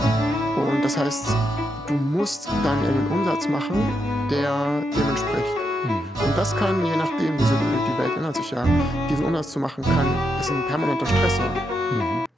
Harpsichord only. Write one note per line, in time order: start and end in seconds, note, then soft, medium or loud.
0.00 0.52 A2 soft
0.00 1.21 A3 soft
0.00 1.22 C#4 soft
0.00 1.23 E4 soft
1.24 1.76 A2 soft
1.24 2.44 B3 soft
1.24 2.46 D4 soft
2.46 4.90 B3 soft
2.46 4.91 E4 soft
2.50 2.99 G#2 soft
3.74 4.22 G#2 soft
4.92 6.13 A3 soft
4.92 6.14 C#4 soft
4.92 6.15 E4 soft
4.96 5.45 A2 soft
6.15 7.36 B3 soft
6.15 7.37 D4 soft
6.15 7.38 E4 soft
6.20 6.68 G#2 soft
7.38 7.90 A2 soft
7.38 9.81 A3 soft
7.38 9.82 C#4 soft
7.38 9.82 E4 soft
8.65 9.12 E2 soft
9.83 10.35 E2 soft
9.83 11.03 B3 soft
9.83 11.04 C#4 soft
11.05 12.25 A#3 soft
11.05 12.26 C#4 soft
11.09 11.57 F#2 soft